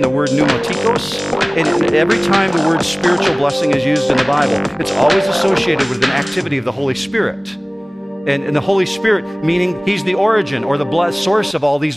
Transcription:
0.00 6.46 G3 medium
0.00 6.46 D4 medium
0.00 2.80 A#4 medium
0.00 0.46 C5 medium
0.00 kick loud
0.00 closed hi-hat medium
0.27 open hi-hat loud
0.41 0.71 A#1 loud
0.41 closed hi-hat medium
0.49 0.68 A#4 medium
0.49 kick loud
0.49 clap loud
0.49 closed hi-hat medium
0.64 closed hi-hat soft
0.68 closed hi-hat medium
0.73 1.08 G1 loud
0.73 open hi-hat loud
0.87 closed hi-hat medium
0.96 kick loud
0.96 closed hi-hat medium
1.10 1.31 G1 loud
1.19 open hi-hat loud
1.33 1.54 G1 loud
1.33 1.48 G4 medium
1.41 kick loud
1.41 clap loud
1.41 closed hi-hat medium
1.56 1.77 G1 loud
1.65 2.31 F4 medium
1.65 open hi-hat loud
1.79 2.10 G1 loud
1.79 closed hi-hat medium
1.88 kick loud
1.88 closed hi-hat medium
2.11 2.46 G1 medium
2.11 kick medium
2.11 clap medium
2.11 open hi-hat loud
2.25 closed hi-hat medium
2.34 kick loud
2.34 clap loud
2.34 closed hi-hat medium
2.48 2.79 G1 medium
2.48 closed hi-hat soft
2.53 closed hi-hat medium
2.57 open hi-hat loud
2.71 closed hi-hat medium
2.80 3.02 G1 loud
2.80 6.49 G4 medium
2.80 kick loud
2.80 closed hi-hat medium
3.03 3.38 G1 loud
3.03 open hi-hat loud
3.17 3.33 G4 medium
3.17 closed hi-hat medium
3.26 kick loud
3.26 clap loud
3.26 closed hi-hat medium
3.50 4.15 C5 medium
3.50 open hi-hat loud
3.64 closed hi-hat medium
3.73 kick loud
3.73 closed hi-hat medium
3.96 open hi-hat loud
4.10 4.40 A#1 loud
4.10 closed hi-hat medium
4.18 kick loud
4.18 clap loud
4.18 closed hi-hat medium
4.33 closed hi-hat medium
4.37 closed hi-hat medium
4.42 4.77 G1 loud
4.42 open hi-hat loud
4.56 closed hi-hat medium
4.65 kick loud
4.65 closed hi-hat medium
4.79 5.00 G1 loud
4.88 open hi-hat loud
5.02 5.23 G1 loud
5.02 5.08 D5 medium
5.02 closed hi-hat medium
5.11 5.20 D5 medium
5.11 kick loud
5.11 clap loud
5.11 closed hi-hat medium
5.25 5.46 G1 loud
5.25 5.40 C5 loud
5.34 open hi-hat loud
5.48 5.79 A#1 loud
5.48 5.54 A#4 medium
5.48 closed hi-hat medium
5.57 5.66 A#4 medium
5.57 kick loud
5.57 closed hi-hat medium
5.80 kick medium
5.80 clap medium
5.80 open hi-hat loud
5.94 closed hi-hat medium
6.03 clap loud
6.03 closed hi-hat medium
6.03 high tom medium
6.17 closed hi-hat medium
6.17 high tom medium
6.22 closed hi-hat medium
6.27 open hi-hat loud
6.40 closed hi-hat medium
6.40 mid tom medium
6.50 11.51 G3 medium
6.50 11.51 D4 medium
6.50 11.51 G4 medium
6.50 10.18 A#4 medium
6.50 sub drop medium
6.64 11.51 D5 medium
6.71 11.51 A#5 medium
10.19 11.51 C5 medium

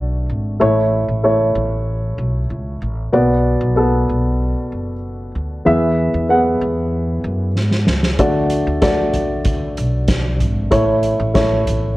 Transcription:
0.00 0.25 B1 medium
0.00 0.63 D3 medium
0.00 0.60 A3 medium
0.00 0.63 F#4 medium
0.00 0.62 D5 medium
0.30 0.59 G#1 medium
0.60 1.05 A1 medium
0.60 1.51 A2 medium
0.60 1.19 A3 medium
0.60 1.19 E4 medium
0.60 1.19 C#5 medium
1.08 1.52 A1 medium
1.23 2.40 A3 medium
1.23 2.40 E4 medium
1.23 2.41 C#5 medium
1.55 2.15 A1 medium
2.18 2.48 B1 medium
2.50 2.80 C#2 medium
2.82 3.11 A1 medium
3.13 3.58 B1 medium
3.13 4.04 B2 medium
3.13 3.71 B3 medium
3.13 3.72 F#4 medium
3.13 3.72 D5 medium
3.61 4.05 B1 medium
3.76 4.93 B3 medium
3.76 4.93 F#4 medium
3.76 4.93 A4 medium
4.09 4.53 B1 medium
4.72 5.31 F#1 medium
5.35 5.64 D2 medium
5.65 6.11 E2 medium
5.65 6.57 E3 medium
5.65 6.24 B3 medium
5.65 6.24 G#4 medium
5.65 6.25 E5 medium
6.14 6.58 E2 medium
6.29 7.46 B3 medium
6.29 7.46 G#4 medium
6.29 7.46 F#5 medium
6.61 7.20 E2 medium
7.24 7.56 F#2 medium
7.56 7.85 G#2 medium
7.56 snare medium
7.71 snare medium
7.87 8.17 C#2 medium
7.87 snare medium
8.03 snare medium
8.19 8.63 D2 medium
8.19 9.10 D3 medium
8.19 8.77 A3 medium
8.19 8.77 F#4 medium
8.19 8.78 D5 medium
8.19 kick medium
8.19 closed hi-hat medium
8.50 closed hi-hat medium
8.67 9.11 D2 medium
8.82 9.98 A3 medium
8.82 9.99 F#4 medium
8.82 9.99 D5 medium
8.82 kick loud
8.82 snare medium
8.82 closed hi-hat medium
9.13 9.58 D2 medium
9.13 closed hi-hat medium
9.13 floor tom medium
9.45 kick medium
9.45 closed hi-hat medium
9.77 10.37 B1 medium
9.77 closed hi-hat medium
10.08 kick loud
10.08 snare loud
10.08 closed hi-hat medium
10.40 10.70 G#1 medium
10.40 closed hi-hat medium
10.40 floor tom medium
10.71 11.16 A1 medium
10.71 11.62 A2 medium
10.71 11.30 A3 medium
10.71 11.30 E4 medium
10.71 11.30 C#5 medium
10.71 kick medium
10.71 closed hi-hat medium
11.03 closed hi-hat medium
11.19 11.63 A1 medium
11.34 11.97 A3 medium
11.34 11.97 E4 medium
11.34 11.97 C#5 medium
11.34 kick loud
11.34 snare loud
11.34 closed hi-hat medium
11.67 11.97 A1 medium
11.67 closed hi-hat medium
11.67 floor tom medium

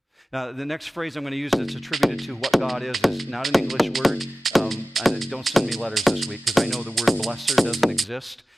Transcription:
1.53 kick loud
1.53 shaker medium
1.68 shaker soft
1.93 shaker medium
2.03 kick loud
2.03 shaker medium
2.18 shaker soft
2.44 shaker medium
2.54 kick loud
2.54 shaker medium
2.69 shaker soft
2.94 shaker medium
3.04 kick loud
3.04 shaker medium
3.19 shaker soft
3.45 shaker medium
3.54 kick loud
3.54 shaker medium
3.70 shaker soft
3.80 kick medium
3.95 shaker medium
4.05 kick loud
4.05 shaker medium
4.20 shaker soft
4.46 shaker medium
4.55 kick loud
4.55 shaker medium
4.71 shaker soft
4.96 shaker medium
5.06 kick loud
5.06 shaker medium
5.21 shaker soft
5.46 shaker medium
5.56 kick loud
5.56 shaker medium
5.72 shaker soft
5.97 shaker medium
6.07 kick loud
6.07 shaker medium
6.22 shaker soft
6.47 shaker medium
6.57 kick loud
6.57 shaker medium
6.73 shaker soft
6.98 shaker medium
7.08 kick loud
7.08 shaker medium
7.23 shaker soft
7.48 shaker medium
7.58 kick loud
7.58 shaker medium
7.73 shaker soft
7.83 kick medium
7.99 shaker medium

